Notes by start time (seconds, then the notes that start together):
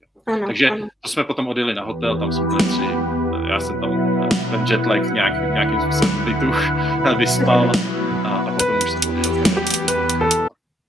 1.74 E2 E3 B3 G4 B4
2.59 snare
3.45 B2 F#3 E4 B4 F#5
4.31 snare
5.17 D2 D3
6.02 snare
6.88 B2 F#3
7.74 snare
8.59 E2 E3 B3 G4 B4, closed hi-hat
8.81 closed hi-hat
9.02 closed hi-hat
9.24 closed hi-hat
9.45 snare, closed hi-hat
9.57 G4
9.67 closed hi-hat
9.70 closed hi-hat
9.74 closed hi-hat
9.88 B4, closed hi-hat
10.10 closed hi-hat
10.21 A4
10.31 B2 F#3 E4 F#5, closed hi-hat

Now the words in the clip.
Ano, Takže ano. to jsme potom odjeli na hotel, tam jsme byli tři, eh, já jsem tam ten jetlag nějak, nějakým způsobem vytuch, vyspal a, a potom už jsem odjel takhle do, do toho Kenmore.